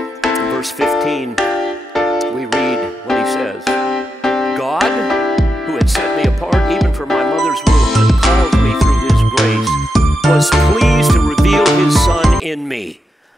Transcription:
0.24 0.54 C4 medium
0.24 0.54 E4 medium
0.24 0.54 A4 loud
0.24 finger snap loud
0.81 1.11 D4 medium
0.81 1.11 F4 medium
0.81 1.11 A4 loud
1.38 1.68 D4 medium
1.38 1.68 F4 medium
1.38 1.68 G4 medium
1.38 finger snap loud
1.95 2.25 D4 medium
1.95 2.25 F4 medium
1.95 2.25 A4 loud
2.52 2.82 D4 medium
2.52 2.82 F4 medium
2.52 2.83 A4 medium
2.52 finger snap loud
3.10 3.40 C4 medium
3.10 3.40 D4 medium
3.10 3.40 G4 medium
3.67 3.97 C4 medium
3.67 3.97 D4 medium
3.67 3.97 G4 loud
3.67 finger snap loud
4.24 4.54 C4 medium
4.24 4.54 D4 medium
4.24 4.54 G4 loud
4.81 5.10 C4 medium
4.81 5.08 D4 medium
4.81 5.09 G4 loud
4.81 finger snap loud
5.10 5.78 D4 medium
5.10 5.78 E4 medium
5.10 5.79 G4 medium
5.38 kick loud
5.81 kick medium
5.95 6.25 D4 medium
5.95 6.26 E4 medium
5.95 6.26 G4 medium
5.95 finger snap loud
6.24 kick medium
6.53 6.83 D4 medium
6.53 6.83 E4 medium
6.53 6.83 G4 loud
6.53 kick medium
6.81 kick medium
7.10 7.40 D4 medium
7.10 7.40 E4 medium
7.10 7.40 G4 medium
7.38 7.68 B5 medium
7.67 7.85 A1 loud
7.67 7.97 C4 medium
7.67 7.97 E4 medium
7.67 7.97 A4 medium
7.67 7.93 C6 medium
7.67 kick loud
7.67 closed hi-hat medium
7.67 crash medium
7.95 8.14 A2 medium
7.95 8.25 E6 medium
7.95 closed hi-hat medium
8.10 kick loud
8.24 8.43 A1 medium
8.24 8.39 C4 medium
8.24 8.39 E4 medium
8.24 8.39 G4 loud
8.24 8.77 D6 loud
8.24 clap loud
8.24 closed hi-hat medium
8.52 8.71 A2 loud
8.52 9.13 C4 medium
8.52 9.13 E4 medium
8.52 9.13 C5 medium
8.52 kick medium
8.52 closed hi-hat medium
8.81 9.00 A1 loud
8.81 9.66 C6 medium
8.81 kick loud
8.81 closed hi-hat medium
9.10 9.28 A2 loud
9.10 kick medium
9.10 closed hi-hat medium
9.38 9.68 A2 loud
9.38 clap loud
9.38 closed hi-hat medium
9.67 9.85 C#2 medium
9.67 9.94 C6 medium
9.67 closed hi-hat medium
9.95 10.14 D2 loud
9.95 10.25 D6 loud
9.95 kick loud
9.95 closed hi-hat medium
10.24 10.43 D3 loud
10.24 10.39 D4 medium
10.24 10.39 F4 medium
10.24 10.39 A4 medium
10.24 10.53 F6 loud
10.24 closed hi-hat medium
10.52 10.71 D2 loud
10.52 10.67 D4 medium
10.52 10.68 F4 medium
10.52 10.68 A4 loud
10.52 11.06 C6 medium
10.52 clap loud
10.52 closed hi-hat medium
10.81 11.11 D3 loud
10.81 11.18 D4 medium
10.81 11.18 F4 medium
10.81 11.19 A4 medium
10.81 kick loud
10.81 closed hi-hat medium
11.10 11.28 D2 loud
11.10 11.98 D6 loud
11.10 kick loud
11.10 closed hi-hat medium
11.38 11.57 D3 medium
11.38 kick medium
11.38 closed hi-hat medium
11.53 11.75 D4 medium
11.53 11.75 F4 medium
11.53 11.75 A4 medium
11.67 11.97 D3 loud
11.67 clap loud
11.67 closed hi-hat medium
11.95 12.14 F#1 medium
11.95 12.10 D4 medium
11.95 12.10 F4 medium
11.95 12.11 A4 medium
11.95 12.25 B5 medium
11.95 kick medium
11.95 closed hi-hat medium
12.23 12.40 G1 loud
12.23 12.40 C4 medium
12.23 12.40 D4 medium
12.23 12.40 G4 medium
12.23 12.40 C6 medium
12.23 kick loud
12.23 closed hi-hat medium

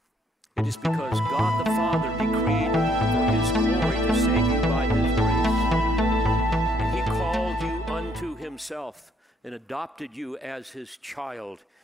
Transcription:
0.58 9.20 A1 medium
0.58 0.72 A2 medium
0.58 9.23 B3 medium
0.58 9.24 E5 medium
0.58 0.68 B5 medium
0.85 0.99 E3 loud
0.85 0.95 A5 medium
0.85 1.13 A5 medium
0.85 0.90 B5 medium
0.90 9.23 E4 medium
0.98 1.09 E5 medium
1.12 1.26 A2 medium
1.12 1.65 B5 loud
1.25 1.32 B4 medium
1.30 9.23 A4 medium
1.39 1.60 A2 medium
1.39 1.52 A4 medium
1.52 1.63 B5 medium
1.66 1.87 A3 loud
1.66 2.16 A5 medium
1.79 6.43 D5 medium
1.79 1.90 A5 medium
1.93 2.01 E3 loud
1.93 2.03 E5 medium
2.13 9.23 G5 medium
2.20 2.41 A3 medium
2.20 2.26 B4 medium
2.33 2.46 A4 medium
2.47 2.61 A2 medium
2.47 2.68 F5 medium
2.47 2.57 B5 medium
2.67 2.75 A5 medium
2.74 2.88 E3 loud
2.74 3.28 G5 loud
2.74 2.84 A5 medium
2.87 2.98 E5 medium
3.01 3.15 A2 medium
3.14 3.21 B4 medium
3.28 3.49 A2 loud
3.28 3.41 A4 medium
3.42 3.52 B5 medium
3.55 3.76 A3 medium
3.69 3.79 A5 medium
3.82 3.91 E3 loud
3.82 3.92 E5 medium
4.09 4.31 A3 medium
4.09 4.15 B4 medium
4.23 4.36 A4 medium
4.36 4.50 A2 medium
4.36 4.46 B5 medium
4.63 4.77 E3 medium
4.63 4.74 A5 medium
4.77 4.87 E5 medium
4.90 5.04 A2 medium
5.04 5.10 B4 medium
5.17 5.39 A2 loud
5.17 5.30 A4 medium
5.17 5.46 A5 medium
5.31 5.41 B5 medium
5.44 5.66 A3 loud
5.44 6.00 B5 loud
5.58 5.68 A5 medium
5.71 5.80 E3 medium
5.71 5.82 E5 medium
5.98 6.20 A3 medium
5.98 6.05 B4 medium
5.98 8.69 A5 loud
6.12 6.25 A4 medium
6.25 6.40 A2 medium
6.25 9.23 E5 medium
6.25 6.36 B5 medium
6.52 6.67 E3 medium
6.52 6.63 A5 medium
6.66 6.76 E5 medium
6.79 6.94 A2 medium
6.93 6.99 B4 loud
7.06 7.28 A2 loud
7.06 7.19 A4 medium
7.20 7.30 B5 medium
7.33 7.55 A3 loud
7.47 7.57 A5 medium
7.60 7.69 E3 loud
7.60 7.71 E5 medium
7.87 8.09 A3 medium
7.87 7.94 B4 loud
8.01 8.14 A4 medium
8.14 8.29 A2 medium
8.14 8.25 B5 medium
8.42 8.50 C4 loud
8.42 8.48 A4 medium
8.55 8.65 E5 medium
8.69 8.83 D3 medium
8.82 8.92 B4 medium
8.96 9.10 E3 medium
8.96 9.06 E5 loud
9.09 9.15 A4 medium

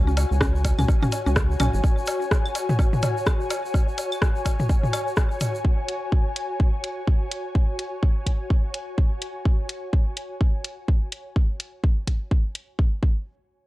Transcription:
0.00 0.25 C#2 loud
0.00 9.46 F#4 medium
0.00 9.46 C#5 medium
0.00 9.46 G#5 medium
0.07 0.11 C#4 medium
0.07 shaker soft
0.17 closed hi-hat medium
0.17 low woodblock medium
0.17 shaker medium
0.31 0.73 C#2 loud
0.31 shaker soft
0.41 0.46 C#4 loud
0.41 kick loud
0.41 cross-stick medium
0.41 low woodblock soft
0.41 shaker medium
0.55 shaker soft
0.65 kick medium
0.65 closed hi-hat medium
0.65 low woodblock medium
0.65 shaker medium
0.79 0.86 C#2 medium
0.79 0.83 C#4 medium
0.79 mid tom medium
0.79 claves medium
0.79 shaker soft
0.88 kick loud
0.88 low woodblock medium
0.88 shaker medium
1.02 1.05 C#4 loud
1.02 mid tom medium
1.02 shaker soft
1.12 closed hi-hat loud
1.12 low woodblock soft
1.12 shaker loud
1.26 1.56 C#2 medium
1.26 1.30 C#4 medium
1.26 shaker soft
1.36 kick loud
1.36 cross-stick medium
1.36 low woodblock medium
1.36 shaker medium
1.51 shaker soft
1.60 1.70 B1 medium
1.60 1.65 C#4 loud
1.60 closed hi-hat medium
1.60 mid tom medium
1.60 claves medium
1.60 low woodblock medium
1.60 shaker medium
1.74 1.81 G#1 loud
1.74 shaker soft
1.84 kick loud
1.84 low woodblock soft
1.84 shaker soft
1.98 shaker soft
2.06 closed hi-hat medium
2.06 low woodblock medium
2.06 shaker medium
2.21 shaker soft
2.31 kick loud
2.31 cross-stick medium
2.31 low woodblock medium
2.31 shaker medium
2.46 claves medium
2.46 shaker soft
2.55 closed hi-hat medium
2.55 low woodblock soft
2.55 shaker loud
2.69 mid tom medium
2.69 shaker soft
2.79 kick loud
2.79 low woodblock medium
2.79 shaker medium
2.93 mid tom medium
2.93 shaker soft
3.03 closed hi-hat loud
3.03 mid tom medium
3.03 low woodblock medium
3.03 shaker medium
3.17 shaker soft
3.26 kick loud
3.26 cross-stick medium
3.26 claves medium
3.26 low woodblock soft
3.26 shaker medium
3.41 shaker soft
3.50 closed hi-hat medium
3.50 low woodblock medium
3.50 shaker medium
3.65 shaker soft
3.74 kick loud
3.74 low woodblock medium
3.74 shaker medium
3.88 shaker soft
3.98 closed hi-hat medium
3.98 low woodblock soft
3.98 shaker medium
4.12 claves medium
4.12 shaker soft
4.22 kick loud
4.22 cross-stick medium
4.22 low woodblock medium
4.22 shaker medium
4.36 shaker soft
4.46 kick medium
4.46 closed hi-hat medium
4.46 low woodblock medium
4.46 shaker medium
4.59 mid tom medium
4.59 shaker soft
4.69 kick loud
4.69 low woodblock soft
4.69 shaker soft
4.83 mid tom medium
4.83 shaker soft
4.93 closed hi-hat medium
4.93 claves medium
4.93 low woodblock medium
4.93 shaker medium
5.07 shaker soft
5.17 kick loud
5.17 cross-stick medium
5.17 low woodblock medium
5.17 shaker medium
5.31 shaker soft
5.41 closed hi-hat medium
5.41 mid tom medium
5.41 low woodblock soft
5.41 shaker medium
5.55 shaker soft
5.65 kick loud
5.89 closed hi-hat medium
6.12 kick loud
6.36 closed hi-hat medium
6.60 kick loud
6.84 closed hi-hat medium
7.07 kick loud
7.31 closed hi-hat medium
7.55 kick loud
7.79 closed hi-hat medium
8.03 kick loud
8.26 kick medium
8.26 closed hi-hat medium
8.50 kick loud
8.74 closed hi-hat medium
8.98 kick loud
9.22 closed hi-hat medium
9.45 kick loud
9.69 closed hi-hat medium
9.93 kick loud
10.17 closed hi-hat medium
10.41 kick loud
10.64 closed hi-hat medium
10.88 kick loud
11.12 closed hi-hat medium
11.36 kick loud
11.60 closed hi-hat medium
11.84 kick loud
12.07 kick medium
12.07 closed hi-hat medium
12.31 kick loud
12.55 closed hi-hat medium
12.79 kick loud
13.03 kick loud

